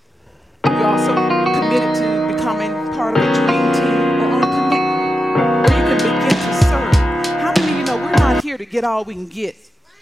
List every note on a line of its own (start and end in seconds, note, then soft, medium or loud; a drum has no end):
0.64 3.12 D#3 medium
0.64 3.13 F#3 medium
0.64 1.13 G#4 medium
0.68 3.14 B3 medium
0.68 3.15 D#4 medium
1.17 1.29 F#4 medium
1.30 1.46 F4 medium
1.46 1.59 F#4 medium
1.62 3.14 D#4 medium
3.15 5.31 D#3 medium
3.15 5.32 F#3 medium
3.20 5.33 B3 medium
3.20 5.34 C#4 medium
3.49 4.39 F4 medium
4.43 4.71 F#4 medium
4.72 5.63 F#4 medium
5.35 5.64 D#3 medium
5.35 5.68 F#3 soft
5.35 5.68 B3 soft
5.35 5.69 F5 medium
5.64 8.12 C#2 medium
5.64 5.74 D#3 medium
5.64 8.13 G#3 medium
5.64 kick loud
5.64 closed hi-hat medium
5.69 8.14 F3 medium
5.69 8.14 B3 medium
5.69 8.15 D#4 medium
5.99 closed hi-hat medium
6.30 snare loud
6.30 closed hi-hat medium
6.61 kick medium
6.61 closed hi-hat medium
6.92 kick medium
6.92 closed hi-hat medium
7.24 closed hi-hat medium
7.56 snare loud
7.56 closed hi-hat loud
7.86 closed hi-hat medium
8.13 8.40 C#2 medium
8.13 8.40 F3 medium
8.13 8.40 G#3 medium
8.18 8.40 B3 medium
8.18 8.40 D#4 medium
8.18 kick loud
8.18 closed hi-hat medium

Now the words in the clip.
You also committed to becoming part of a dream team or on a connect group where you can begin to serve. How many of you know we're not here to get all we can get?